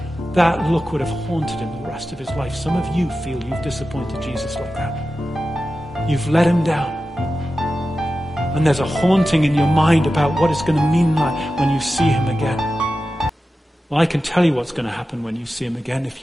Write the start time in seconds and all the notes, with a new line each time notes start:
Already playing: D1 D2 F5
0.18 A3 D4 F4
0.38 G5
0.59 A5
1.01 A1 A2 F5
1.42 A3 D4 F4 G5
1.85 F5
2.27 C#1 C#2 E5
2.68 A3 E4 G4 G5
3.09 F5
3.52 C#1 C#2 E5
3.96 A3 E4 G4
4.14 D5
4.35 C#5
4.56 E5
4.76 D1 D2 F5
5.18 A3 D4 F4
5.36 G5
5.56 A5
5.95 A1 A2 F5
6.37 A3 D4 F4 A5
6.78 G5
7.17 F1 F2 F5
7.58 A3 D4 F4 A5
7.98 G5
8.37 F1 F2 F5
8.78 A3 D4 F4
8.96 E5
9.17 D5
9.57 G1 G2 G5
9.98 A#3 D4 E4
10.17 A5
10.37 A#5
10.77 G#1 G#2 G#5
11.17 B3 D4 F4 A5
11.58 G#5
11.98 A1 A2 G5
12.41 A3 C#4 E4
12.59 A5
12.80 C#6
13.20 D1 D2 A5